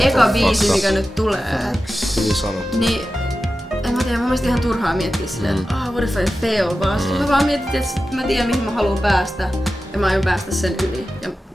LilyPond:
<<
  \new Staff \with { instrumentName = "Grand piano" } { \time 4/4 \key f \minor \tempo 4 = 106 ees''2. r4 | c''8 c''8 ees''8 f''4 ees''8 c''8 c''8 | bes'2.~ bes'8 r8 | des''8 des''8 f''8 g''4 f''8 des''8 des''8 |
c''2.~ c''8 r8 | }
  \new Staff \with { instrumentName = "Synth pluck" } { \time 4/4 \key f \minor <g ees' c''>4 r8 <g ees' c''>4. r8. <g ees' c''>16 | <aes f' c''>8 r16 <aes f' c''>4~ <aes f' c''>16 r8 <aes f' c''>4 r8 | <g ees' bes'>8 r16 <g ees' des''>4~ <g ees' des''>16 r8 <g ees' bes'>4 r8 | <bes des' c''>8 r16 <bes des' c''>4~ <bes des' c''>16 r8 <bes des' c''>4 <g ees' c''>8~ |
<g ees' c''>8 r16 <g ees' g'>4~ <g ees' g'>16 r8 <g ees' f'>4 r8 | }
  \new Staff \with { instrumentName = "Synth arpeggio sound" } { \time 4/4 \key f \minor r1 | f16 aes16 r8 f''16 f16 aes16 r16 aes'16 r8 aes16 c'16 aes'16 f''16 f16 | ees16 g16 r8 ees''16 ees16 g16 r16 g'16 r8 g16 bes16 g'16 ees''16 ees16 | des16 bes16 r8 des''16 des16 bes16 r16 f'16 r8 bes16 c'16 f'16 ees''16 ees16 |
ees16 g16 r8 ees''16 ees16 g16 r16 g'16 r8 g16 c'16 g'16 ees''16 ees16 | }
  \new Staff \with { instrumentName = "Analog synth pad" } { \clef bass \time 4/4 \key f \minor << { r1 | <c f f'>1 | <ees g g'>1 | <des f'>2.~ <des f'>8 <ees g g'>8~ |
<ees g g'>1 | } \\ { r1 | aes1 | bes1 | c''1~ |
c''1 | } >> }
  \new Staff \with { instrumentName = "Analog synth bass" } { \clef bass \time 4/4 \key f \minor c,8 c,8. r16 c,8 r16 c16 ees,16 c,16 g,16 r16 g,,8 | f,,8 f,,8. r16 c,8 aes,,8 f,,8 c,8 f,,8 | g,,8 g,,8. r16 ees,8 bes,,8 g,,8 ees,8 aes,,8 | bes,,8 bes,,8. r16 des,8 bes,,8 aes,,8 bes,,8 c,8~ |
c,8 c,8. r16 c,8 g,8 ees,8 c,8 g,,16 r16 | }
  \new DrumStaff \with { instrumentName = "Drums" } \drummode { \time 4/4 bd16 hh8 hh16 <hc bd sn>16 hh8 hh16 bd16 <hc hh>8 hh16 <bd sn>16 <hh sn>16 sn16 <hh sn>16 | <cymc bd>16 hh8 hh16 <hc bd sn>16 hh8 hh16 bd16 hh8 hh16 <hc bd sn>16 hh8 hh16 | bd16 hh8 hh16 <hc bd sn>16 hh8 hh16 bd16 hh8 hh16 <hc bd sn>16 hh8 hh16 | bd16 hh8 hh16 <hc bd sn>16 hh8 hh16 bd16 hh8 hh16 <hc bd sn>16 hh8 hh16 |
bd16 hh8 hh16 <hc bd sn>16 hh8 hh16 bd16 <hc hh>8 hh16 <hc bd sn>16 hh8 hh16 | }
>>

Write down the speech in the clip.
eka biisi, mikä nyt tulee. Hyvin sanottu. Niin, en mä tiedä, mun mielestä ihan turhaa miettiä silleen, Mm. että oh, what if I fail, vaan mm. mä vaan mietin, että mä tiedän mihin mä haluan päästä ja mä aion päästä sen yli. Ja